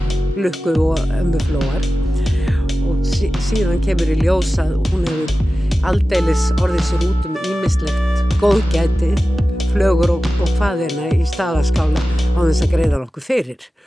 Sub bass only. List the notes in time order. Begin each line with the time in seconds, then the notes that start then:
Already playing: F#1
0.75 F#1
2.05 G#1
2.48 F#1
3.77 G#1
5.28 G#1
5.93 B1
7.66 B1
8.95 C2
9.38 B1
11.54 B1
12.40 B1
12.84 F#1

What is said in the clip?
lukku og ömmuflóar og sí, síðan kemur í ljós að hún hefur aldeilis orðið sér út um ímislegt góðgæti flögur og, og hvaðina í staðaskála á þess að greiða nokkuð fyrir.